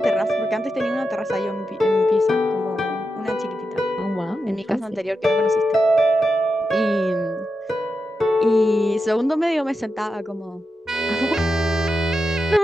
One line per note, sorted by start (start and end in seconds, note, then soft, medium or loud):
0.00 0.77 B3 soft
0.00 1.68 F#4 medium
0.00 0.10 D5 medium
0.00 1.68 E5 medium
0.00 0.18 A5 medium
0.29 0.86 D5 medium
0.80 2.71 C#5 medium
1.30 3.27 B4 medium
1.80 4.00 A4 medium
2.28 5.39 B3 medium
2.28 2.78 G4 medium
2.78 5.14 G4 medium
3.28 3.77 B4 medium
3.78 5.83 B4 medium
5.24 7.44 A4 medium
5.24 5.97 D5 loud
5.74 7.46 E5 loud
5.97 6.22 D5 medium
6.22 6.76 D5 medium
6.70 8.61 C#5 medium
7.69 9.74 B4 medium
8.20 10.64 F#4 medium
8.20 10.40 A4 medium
10.88 12.57 E2 medium
10.88 11.34 B4 medium
11.34 12.57 E2 soft
11.34 11.88 G4 medium
11.34 11.38 C#5 medium
11.88 12.13 B4 medium
12.13 12.38 C#5 medium
12.38 12.57 B4 medium